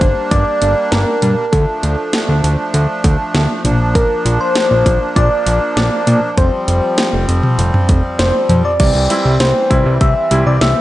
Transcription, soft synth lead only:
0.00 0.31 C5 loud
0.31 0.88 D5 loud
0.91 1.54 A#4 medium
1.52 2.43 A4 medium
3.95 4.42 A#4 medium
4.41 5.18 C5 loud
5.16 5.76 D5 loud
5.77 6.39 D5 loud
6.38 7.29 C5 medium
8.19 8.66 C5 medium
8.65 8.79 D5 medium
8.80 9.42 D5 medium
9.40 10.03 C5 loud
10.01 10.48 E5 loud
10.47 10.63 D5 medium
10.62 10.80 E5 loud

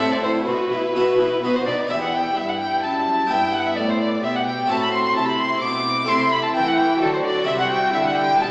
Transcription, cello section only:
0.22 0.30 A2 soft
0.46 0.54 B2 soft
0.70 0.78 B2 soft
0.95 1.03 B2 medium
1.18 1.26 B2 soft
1.42 1.50 B2 soft
1.66 1.74 B2 soft
1.90 2.34 E2 soft
2.37 2.83 G2 soft
2.84 3.29 F#2 soft
3.30 3.76 G2 soft
3.77 4.23 A2 soft
4.23 4.69 B2 soft
4.69 5.15 A2 soft
5.16 5.62 C3 soft
5.63 6.08 B2 soft
6.09 6.54 C3 medium
6.55 7.00 E3 medium
7.01 7.47 D3 soft
7.47 7.92 C3 medium
7.93 8.39 D3 medium
8.40 8.51 B2 medium

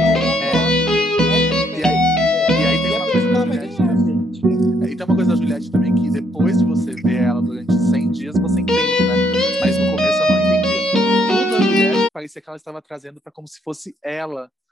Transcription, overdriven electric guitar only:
0.00 0.15 E5 medium
0.16 0.21 C5 medium
0.22 0.54 C#5 medium
0.54 0.87 B4 medium
0.87 1.17 G#4 medium
1.19 1.52 B4 medium
1.52 1.61 C#5 medium
1.85 2.14 F#5 medium
2.17 2.49 E5 medium
2.50 3.16 C#5 medium
3.16 3.43 B4 medium
8.69 9.34 B4 medium
9.34 9.98 C#5 medium
9.98 10.64 D#5 loud
10.64 10.96 C#5 medium
10.96 11.28 A#4 medium
11.29 11.61 F#4 medium
11.62 11.94 G4 medium
11.93 12.09 A#4 medium

